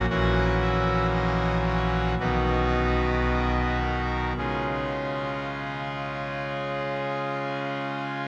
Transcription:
0.10 2.15 A#1 medium
0.10 2.15 A#2 medium
0.10 2.15 E3 medium
0.10 2.15 C#4 medium
0.10 2.15 F#4 medium
0.10 0.55 F#5 loud
0.62 1.06 E5 loud
1.14 1.58 D#5 loud
1.66 2.11 C#5 loud
2.20 4.33 B1 medium
2.20 4.33 B2 medium
2.20 4.33 D#3 medium
2.20 4.33 D#4 soft
2.20 4.33 F#4 soft
2.20 3.78 B4 loud
3.82 4.29 A#4 medium
4.38 8.27 C#3 medium
4.38 8.27 G#3 soft
4.38 8.27 C#4 soft
4.38 8.27 F4 soft
4.38 8.25 G#4 medium

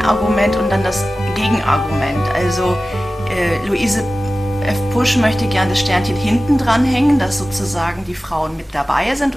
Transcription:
0.00 0.22 F#4 soft
0.00 0.69 A4 soft
0.00 0.71 C5 medium
0.22 0.30 D2 soft
0.22 0.45 F#4 soft
0.46 0.54 D2 soft
0.46 0.68 F#4 soft
0.69 0.78 G2 soft
0.69 0.93 G4 soft
0.69 1.40 B4 medium
0.69 1.17 D5 medium
0.93 1.01 G2 soft
0.93 1.17 G4 soft
1.17 1.26 G2 soft
1.17 1.40 G4 soft
1.17 1.41 B5 medium
1.41 1.49 G2 soft
1.41 1.64 G4 soft
1.41 2.13 D5 medium
1.41 1.65 A5 medium
1.65 1.73 G2 soft
1.65 1.88 G4 soft
1.65 1.89 G5 medium
1.89 1.97 G2 soft
1.89 2.14 G4 soft
1.89 2.16 E5 medium
2.14 2.22 G2 soft
2.14 2.37 F#4 soft
2.14 2.95 B4 medium
2.14 2.41 D5 medium
2.38 2.48 G2 soft
2.38 2.64 F#4 soft
2.38 2.68 F#5 medium
2.65 2.73 G2 soft
2.65 2.91 F#4 soft
2.65 2.93 E5 medium
2.91 3.00 G2 soft
2.91 3.18 F#4 soft
2.91 3.32 A4 soft
2.91 3.72 D5 soft
3.18 3.26 G2 soft
3.18 3.43 F#4 soft
3.44 3.53 G2 soft
3.44 3.71 F#4 soft
3.71 7.63 G2 soft
3.71 7.64 D4 soft
3.71 7.64 B4 soft
3.71 7.64 G5 soft

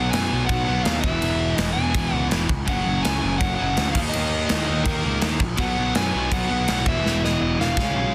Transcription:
0.00 0.10 B1 medium
0.00 0.66 B2 loud
0.00 0.67 F#3 medium
0.00 0.65 B3 loud
0.00 0.11 F#5 loud
0.11 0.29 F#2 medium
0.11 0.46 G#5 loud
0.11 snare loud
0.11 crash medium
0.32 0.47 B1 medium
0.46 0.65 B1 loud
0.46 1.03 B2 medium
0.46 0.63 F#5 loud
0.46 kick loud
0.46 crash medium
0.51 1.04 F#3 medium
0.51 1.05 B3 medium
0.64 0.83 B1 medium
0.64 0.84 B3 medium
0.64 0.83 F#5 loud
0.68 0.84 B2 medium
0.68 0.85 F#3 medium
0.83 1.01 D#2 loud
0.83 1.02 B2 medium
0.83 1.01 F5 medium
0.83 snare loud
0.83 crash medium
0.87 1.03 F#3 medium
0.87 1.05 B3 medium
1.01 1.19 E1 medium
1.01 1.93 E2 medium
1.01 1.94 B2 medium
1.01 1.54 E5 medium
1.01 kick loud
1.06 1.95 E3 loud
1.22 1.53 E1 loud
1.22 crash medium
1.54 1.73 D#5 medium
1.54 crash medium
1.58 1.74 E1 loud
1.58 snare loud
1.73 1.92 E1 medium
1.73 2.48 E3 medium
1.73 2.14 G#5 medium
1.77 2.49 E2 medium
1.77 2.49 B2 medium
1.95 2.10 E1 medium
1.95 2.12 E2 medium
1.95 2.13 B2 medium
1.95 2.11 E3 medium
1.95 kick loud
1.95 crash medium
2.12 2.28 C#2 medium
2.12 2.50 E2 medium
2.12 2.49 B2 medium
2.12 2.48 E3 medium
2.12 2.26 F#5 medium
2.31 2.47 E1 medium
2.31 snare loud
2.31 crash medium
2.49 2.65 C#2 medium
2.49 kick loud
2.65 2.83 F#1 loud
2.65 3.56 F#2 medium
2.65 3.58 C#3 medium
2.65 3.02 F#5 loud
2.65 kick loud
2.65 crash medium
2.69 3.58 F#3 loud
2.87 3.02 F#1 medium
3.03 3.21 C#2 loud
3.03 3.37 G#5 loud
3.03 snare loud
3.03 crash medium
3.23 3.38 F#1 medium
3.38 3.56 F#1 medium
3.38 3.94 F#2 medium
3.38 3.94 C#3 medium
3.38 3.54 F#5 loud
3.38 kick loud
3.38 crash medium
3.43 3.96 F#3 medium
3.56 3.80 F#3 medium
3.56 3.91 F#5 loud
3.60 3.76 F#1 medium
3.60 3.76 F#2 medium
3.60 3.77 C#3 medium
3.77 3.93 D2 medium
3.77 3.94 F#2 medium
3.77 3.94 C#3 loud
3.77 3.97 F#3 loud
3.77 snare loud
3.77 crash medium
3.92 4.11 D#2 medium
3.92 4.83 D#3 medium
3.92 3.97 F5 medium
3.92 kick loud
3.92 crash loud
3.97 4.85 A#3 loud
3.97 4.87 D#4 medium
4.09 4.45 D#5 loud
4.13 4.45 D#2 loud
4.13 crash medium
4.47 4.86 D#5 medium
4.47 snare loud
4.47 crash medium
4.51 4.66 D#2 loud
4.67 4.84 D#2 loud
4.67 5.41 D#3 medium
4.67 5.40 A#3 medium
4.67 5.39 D#4 medium
4.83 5.01 D#2 loud
4.83 5.02 D#3 medium
4.83 5.03 A#3 medium
4.83 5.18 A#4 medium
4.83 kick loud
4.83 crash medium
4.89 5.02 D#4 medium
5.03 5.20 C#2 medium
5.03 5.41 D#3 medium
5.03 5.40 A#3 medium
5.03 5.39 D#4 medium
5.21 5.38 D#2 medium
5.21 snare loud
5.21 crash medium
5.40 5.56 A#1 medium
5.40 kick loud
5.56 5.74 B1 loud
5.56 6.47 B2 medium
5.56 6.49 F#3 medium
5.56 5.96 F#5 loud
5.56 kick loud
5.56 crash medium
5.61 6.46 B3 medium
5.78 5.93 B1 medium
5.95 6.11 F#2 loud
5.95 6.33 G#5 loud
5.95 snare loud
5.95 crash medium
6.15 6.29 B1 loud
6.30 6.47 B1 loud
6.30 6.84 B2 medium
6.30 6.86 F#3 medium
6.30 6.86 B3 medium
6.30 6.49 F#5 loud
6.30 kick loud
6.30 crash medium
6.48 6.66 B1 loud
6.48 6.67 F#3 medium
6.48 6.66 B3 medium
6.48 6.88 F#5 loud
6.52 6.66 B2 medium
6.67 6.84 B1 medium
6.67 6.84 B2 medium
6.67 6.85 F#3 medium
6.67 6.86 B3 medium
6.67 snare loud
6.67 crash medium
6.85 7.02 E1 medium
6.85 7.75 E2 loud
6.85 7.76 B2 medium
6.85 7.77 E3 loud
6.85 7.21 E5 loud
6.85 kick loud
7.05 7.35 E1 loud
7.05 snare medium
7.25 7.41 D#5 medium
7.25 snare medium
7.41 7.56 E1 medium
7.41 7.58 D#5 medium
7.58 7.79 E1 medium
7.58 7.77 E2 medium
7.58 7.76 B2 medium
7.58 7.75 E3 medium
7.58 8.15 F5 medium
7.58 snare medium
7.76 7.92 C#2 loud
7.76 8.15 C#3 medium
7.76 8.15 G#3 loud
7.76 kick loud
7.76 snare loud
7.81 8.15 C#4 medium
7.96 8.11 B1 loud

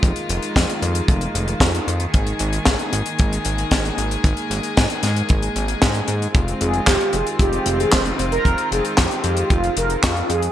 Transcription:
0.00 0.13 F1 loud
0.00 6.31 D#3 medium
0.00 2.10 G#3 medium
0.00 2.12 A#3 medium
0.00 2.10 F4 medium
0.00 kick loud
0.00 closed hi-hat medium
0.16 closed hi-hat medium
0.29 0.39 F1 loud
0.29 closed hi-hat loud
0.43 closed hi-hat medium
0.56 0.66 F2 medium
0.56 kick loud
0.56 snare loud
0.56 closed hi-hat medium
0.70 closed hi-hat medium
0.82 1.02 F2 loud
0.82 closed hi-hat medium
0.95 closed hi-hat medium
1.08 1.28 F1 medium
1.08 kick loud
1.08 closed hi-hat medium
1.21 closed hi-hat medium
1.35 1.54 F1 loud
1.35 closed hi-hat medium
1.48 closed hi-hat soft
1.60 1.80 F2 loud
1.60 kick loud
1.60 snare loud
1.60 closed hi-hat medium
1.75 closed hi-hat medium
1.87 2.07 F2 medium
1.87 closed hi-hat medium
2.00 closed hi-hat medium
2.14 2.33 G#1 loud
2.14 10.52 G#3 medium
2.14 6.31 A#3 medium
2.14 6.31 G#4 medium
2.14 kick loud
2.14 closed hi-hat medium
2.27 closed hi-hat medium
2.39 2.59 G#1 loud
2.39 closed hi-hat loud
2.53 closed hi-hat medium
2.65 2.76 G#1 medium
2.65 kick loud
2.65 snare loud
2.65 closed hi-hat medium
2.79 closed hi-hat medium
2.93 3.02 G#1 medium
2.93 closed hi-hat loud
3.06 closed hi-hat medium
3.19 3.39 G#1 medium
3.19 kick loud
3.19 closed hi-hat medium
3.33 closed hi-hat medium
3.45 3.65 G#1 medium
3.45 closed hi-hat loud
3.58 closed hi-hat soft
3.71 3.91 G#1 medium
3.71 kick loud
3.71 snare loud
3.71 closed hi-hat medium
3.85 closed hi-hat medium
3.98 4.17 G#1 medium
3.98 closed hi-hat medium
4.11 closed hi-hat medium
4.24 4.34 G#1 loud
4.24 kick loud
4.24 closed hi-hat medium
4.37 closed hi-hat medium
4.50 4.60 G#1 loud
4.50 closed hi-hat medium
4.63 closed hi-hat medium
4.77 4.87 G#2 medium
4.77 kick loud
4.77 snare loud
4.77 closed hi-hat medium
4.90 closed hi-hat medium
5.03 5.23 G#2 loud
5.03 snare soft
5.03 closed hi-hat loud
5.16 closed hi-hat medium
5.29 5.49 G#1 medium
5.29 kick loud
5.29 closed hi-hat medium
5.42 closed hi-hat medium
5.56 5.75 G#1 loud
5.56 closed hi-hat medium
5.68 closed hi-hat medium
5.82 6.02 G#2 loud
5.82 kick loud
5.82 snare loud
5.82 closed hi-hat medium
5.94 closed hi-hat medium
6.08 6.28 G#2 medium
6.08 closed hi-hat medium
6.22 closed hi-hat medium
6.34 6.54 F1 loud
6.34 10.52 D#3 medium
6.34 10.52 C4 medium
6.34 10.52 F4 medium
6.34 kick loud
6.34 closed hi-hat medium
6.48 closed hi-hat medium
6.61 6.80 F1 loud
6.61 6.88 G#4 loud
6.61 closed hi-hat medium
6.74 closed hi-hat soft
6.87 6.97 F1 loud
6.87 7.14 G4 medium
6.87 kick loud
6.87 snare loud
6.87 clap loud
6.87 closed hi-hat medium
7.01 closed hi-hat soft
7.13 7.23 F1 medium
7.13 7.26 G#4 loud
7.13 closed hi-hat medium
7.27 closed hi-hat medium
7.39 7.59 F1 medium
7.39 7.81 G4 loud
7.39 kick loud
7.39 closed hi-hat medium
7.53 closed hi-hat soft
7.66 7.86 F1 medium
7.66 closed hi-hat loud
7.79 7.93 G#4 medium
7.79 closed hi-hat medium
7.92 8.12 F1 medium
7.92 8.04 C5 loud
7.92 kick loud
7.92 snare loud
7.92 clap medium
7.92 closed hi-hat medium
8.05 closed hi-hat medium
8.19 8.38 F1 loud
8.19 8.25 C5 loud
8.19 closed hi-hat medium
8.32 8.69 A#4 loud
8.32 closed hi-hat medium
8.45 8.55 F1 loud
8.45 kick loud
8.45 closed hi-hat medium
8.58 closed hi-hat medium
8.71 8.81 F1 loud
8.71 8.83 G#4 medium
8.71 closed hi-hat medium
8.85 closed hi-hat medium
8.97 9.08 F2 medium
8.97 9.52 G4 loud
8.97 kick loud
8.97 snare loud
8.97 clap medium
8.97 closed hi-hat medium
9.11 closed hi-hat medium
9.24 9.44 F2 loud
9.24 closed hi-hat medium
9.37 closed hi-hat medium
9.50 9.70 F1 medium
9.50 9.75 F4 loud
9.50 kick loud
9.50 closed hi-hat medium
9.64 closed hi-hat medium
9.77 9.96 F1 loud
9.77 10.01 A#4 loud
9.77 closed hi-hat loud
9.90 closed hi-hat medium
10.03 10.23 F2 loud
10.03 10.30 F4 medium
10.03 kick loud
10.03 snare loud
10.03 clap loud
10.03 closed hi-hat medium
10.17 closed hi-hat medium
10.30 10.49 F2 medium
10.30 10.52 G#4 loud
10.30 closed hi-hat loud
10.43 closed hi-hat medium

